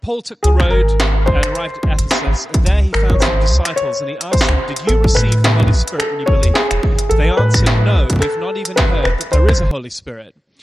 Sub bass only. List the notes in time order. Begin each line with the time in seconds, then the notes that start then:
0.44 C#2
0.72 G#1
1.27 C#2
1.99 G#1
2.26 G#1
2.66 C#2
2.94 G#1
3.50 C#2
4.49 C#2
4.89 A1
5.16 A2
5.72 A1
6.43 E2
6.71 E1
7.11 A1
7.39 A2
7.94 A1
9.05 E1
9.33 C#2
9.61 G#1